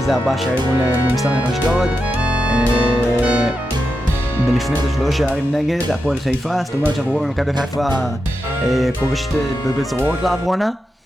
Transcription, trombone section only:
X:1
M:4/4
L:1/8
Q:"Swing" 1/4=115
K:Bbm
V:1 name="Trombone section"
[B,D=E]2 [B,DG]2 A, [B,DG]2 A, | [C,E,=A,]2 [C,E,A,] [A,CF] [CEG] [A,CE] [E,A,C] [F,_A,D]- | [F,A,D]4- [F,A,D] z3 | z8 |
z8 |]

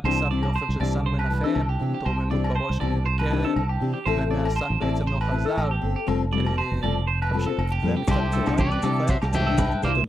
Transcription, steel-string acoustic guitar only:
X:1
M:4/4
L:1/16
Q:"Swing 16ths" 1/4=120
K:C
V:1 name="Steel-string acoustic guitar"
[E,CDG] z [E,CDG] z3 [E,CDG] z3 [E,DG] [CDG] z2 [E,CDG] z | z2 [E,CDG] z3 [E,CDG] z3 [E,CDG] [CDG] z2 [E,CDG] z | [CEA] z [CEA] z3 [CEA] z3 [CEA] [EA] z2 [CA] z | [G,CFA] z [G,CFA] z3 [G,CFA] z3 [G,CFA] [CFA] z2 [G,CFA] z |
[G,DE] z [G,DE] [DE] z2 [G,DE] z4 D z2 [G,DE] z |]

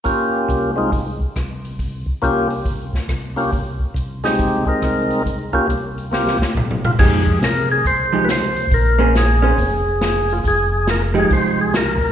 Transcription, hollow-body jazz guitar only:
X:1
M:4/4
L:1/8
Q:"Swing" 1/4=139
K:Fm
V:1 name="Hollow-body jazz guitar"
z8 | z8 | z8 | z8 |
[F,A,EG] z4 [F,A,EG] z2 | z [B,DAc] z [B,DAc] z4 | z3 [F,A,EG]3 z2 |]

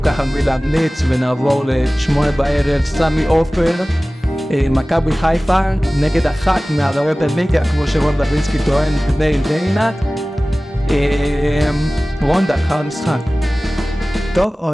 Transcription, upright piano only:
X:1
M:4/4
L:1/16
Q:"Swing 16ths" 1/4=83
K:Eblyd
V:1 name="Upright piano"
[G,B,EF]6- [G,B,EF] [G,B,EG]3 z6 | [G,B,EF]6- [G,B,EF] [G,B,EG]3 z6 | [G,B,DF]6- [G,B,DF] [G,B,DG]3 z6 | [G,B,DF]6- [G,B,DF] [G,B,DG]3 z6 |
[G,B,EF]6- [G,B,EF] [G,B,EG]3 z6 |]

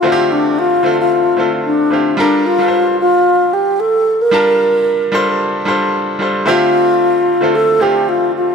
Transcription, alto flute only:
X:1
M:4/4
L:1/16
Q:"Swing 16ths" 1/4=112
K:Dm
V:1 name="Alto flute"
F2 D2 F3 F4 z D4 | D2 F4 F4 G2 A3 B- | B6- B z8 z | F8 A2 G2 F2 F2 |]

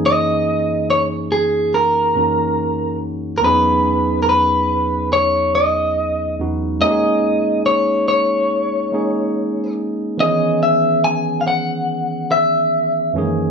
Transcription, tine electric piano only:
X:1
M:4/4
L:1/8
Q:"Swing 16ths" 1/4=71
K:C#dor
V:1 name="Tine electric piano"
[F,,E,A,CDG]4- [F,,E,A,CDG] [F,,E,A,CDF]3 | [E,,F,B,CDG]6- [E,,F,B,CDG] [E,,F,B,CDF] | [G,A,CD=G^G]4- [G,A,CD=G^G] [G,A,CDG]3 | [D,E,B,CG]6- [D,E,B,CG] [F,,D,E,G,A,CG] |]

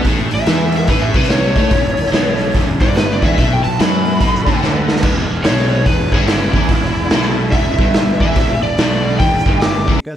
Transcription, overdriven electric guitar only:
X:1
M:4/4
L:1/8
Q:"Swing" 1/4=144
K:Emix
V:1 name="Overdriven electric guitar" clef=bass
A,, A,, E,2 A,, =C,2 A, | E,, E,, B,,2 E,, =G,,2 E, | B,, B,, F,2 B,, D, D,2 | E,, E,, B,,2 E,, =G,,2 E, |
E,, E,, B,,2 E,, =G,,2 E, | E,, E,, B,,2 E,, =G,,2 E, |]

